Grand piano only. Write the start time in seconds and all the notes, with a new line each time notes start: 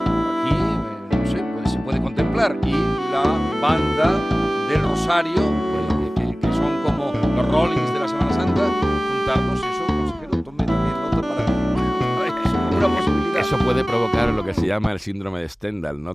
Already playing: G3 B3 D4 E4
1.11 A3 C#4 D4 E4
1.39 F#5
1.65 A5
2.17 G3 B3 D4 E4
3.23 F#3 A3 B3 E4
4.03 G3 B3 D4 E4
5.36 F#3 A3 C#4 E4
6.43 G3 B3 C#4 E4
7.22 A3 C#4 D4 E4
8.28 G3 A3 D4 F#5
10.67 G3 B3 C#4 E4
11.46 A3 C#4 D4 E4
12.52 G3 A3 D4 F#5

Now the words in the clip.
aquí, eh, no sé, se puede contemplar. Y la banda del Rosario, que, son como los Rollings de la Semana Santa, juntarlos, eso, consejero, tome también nota para, para eso, como una posibilidad. Eso puede provocar lo que se llama el síndrome de Stendhal, ¿no?